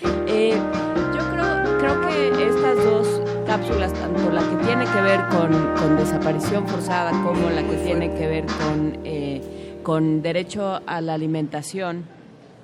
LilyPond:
<<
  \new Staff \with { instrumentName = "Tine electric piano" } { \time 4/4 \key ees \major \tempo 4 = 132 << { r1 | r1 | r1 | r4. ees''8 g''8 g''8 bes''8 c'''8 |
r1 | r1 | } \\ { <f' g' bes' d''>2 <ees' f' bes' d''>2 | <aes' c'' ees''>2 <c'' d'' g''>2 | <f' g' bes' d''>1 | <f' g' bes' d''>1 |
<f' g' bes' d''>1~ | <f' g' bes' d''>1 | } >> }
  \new Staff \with { instrumentName = "Alto flute" } { \time 4/4 \key ees \major r4 ees'4 f'4 g'8 f'8~ | f'8 aes'2. r8 | r4 ees'4 f'8 f'4 ees'8~ | ees'2. r4 |
r1 | r1 | }
  \new Staff \with { instrumentName = "Nylon-string guitar" } { \time 4/4 \key ees \major << { <g d' f'>4 <g d' f'>8 r8 <bes ees' f'>4. <c' ees' aes'>8~ | <c' ees' aes'>4 <c' ees' aes'>4 <aes d'>4. <g d' f'>8~ | <g d' f'>4 <g d' f'>8 r8 <g d' f'>4. <g f'>8~ | <g f'>4 <g f'>4 <g f'>4 r8 <g d' f'>8~ |
<g d' f'>4 r2. | r1 | } \\ { ees2 c2 | f2 bes,2 | ees2 bes,2 | ees2 bes,2 |
<ees g d' f'>1~ | <ees g d' f'>1 | } >> }
  \new Staff \with { instrumentName = "Upright bass" } { \clef bass \time 4/4 \key ees \major ees,4. bes,,8 c,2 | f,4. c,8 bes,,2 | ees,4. bes,,8 bes,,2 | ees,4. bes,,8 bes,,2 |
ees,1~ | ees,1 | }
  \new DrumStaff \with { instrumentName = "Drums" } \drummode { \time 4/4 <bd ss sn>8 sn8 sn8 <bd ss sn>8 <bd sn>8 sn8 <ss sn>8 <bd sn>8 | <bd sn>8 <ss sn>8 sn8 <bd sn>8 <bd ss sn>8 sn8 sn8 <bd sn>8 | <bd ss sn>8 sn8 sn8 <bd ss sn>8 <bd sn>8 sn8 <ss sn>8 <bd sn>8 | <bd sn>8 <ss sn>8 sn8 <bd sn>8 <bd ss sn>8 sn8 sn8 <bd sn>8 |
<cymc bd>4 r4 r8 sn16 sn16 bd4 | r4 r4 r4 r4 | }
>>